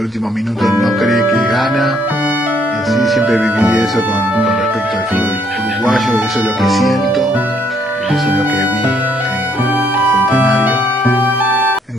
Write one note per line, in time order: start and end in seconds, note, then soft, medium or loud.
0.55 2.79 D4 soft
0.55 3.55 G4 soft
0.55 3.56 B4 soft
0.55 0.81 B4 medium
0.60 1.31 G2 soft
0.60 1.31 G2 medium
0.60 2.12 E4 medium
0.79 0.98 C5 medium
0.97 1.35 D5 medium
1.33 2.06 B2 soft
1.33 2.07 B2 soft
1.33 1.70 E5 medium
1.71 2.10 D5 medium
2.08 2.81 D3 soft
2.08 2.82 D3 medium
2.08 2.86 D4 soft
2.08 2.48 F#5 medium
2.47 2.84 E5 medium
2.85 3.56 A2 soft
2.85 3.56 A2 medium
2.85 3.59 B4 soft
2.85 3.23 D5 medium
3.22 3.60 E5 medium
3.55 6.53 D4 soft
3.55 6.54 A4 soft
3.55 6.55 C5 soft
3.55 3.95 F#5 medium
3.60 4.30 F#2 soft
3.60 4.31 F#2 medium
3.60 5.07 A4 medium
3.95 4.32 A5 medium
4.33 5.06 A2 medium
4.33 5.06 A2 soft
4.33 4.72 D5 medium
4.71 5.08 E5 medium
5.09 5.81 F#2 soft
5.09 5.81 F#2 medium
5.09 5.87 B4 medium
5.09 5.46 F#5 medium
5.46 5.84 G5 medium
5.85 6.55 A2 medium
5.85 6.56 A2 soft
5.85 6.59 A4 soft
5.85 6.24 A5 medium
6.22 6.60 F#5 medium
6.55 7.30 G2 medium
6.55 8.77 D4 soft
6.55 9.52 G4 soft
6.55 9.53 B4 soft
6.59 7.31 G2 soft
6.59 7.07 G4 medium
6.59 6.82 B4 medium
6.81 6.97 C5 medium
6.98 7.37 D5 medium
7.34 8.05 B2 medium
7.34 8.05 B2 soft
7.34 8.05 B4 medium
7.34 7.72 E5 medium
7.72 8.11 D5 medium
8.09 8.79 D3 soft
8.09 8.80 D3 medium
8.09 9.55 B4 medium
8.09 8.46 G5 medium
8.47 8.86 F#5 medium
8.84 9.54 C3 soft
8.84 9.54 C3 medium
8.84 9.22 E5 medium
9.20 9.57 F#5 medium
9.53 11.79 D4 soft
9.53 11.79 B4 soft
9.58 10.28 B2 soft
9.58 10.28 B2 medium
9.58 11.79 G4 medium
9.58 9.96 G5 medium
9.95 10.30 B5 medium
10.31 11.01 C3 soft
10.31 11.01 C3 medium
10.31 10.68 E5 medium
10.67 11.03 F#5 medium
11.03 11.74 B2 soft
11.03 11.75 B2 medium
11.03 11.42 G5 medium
11.40 11.77 A5 medium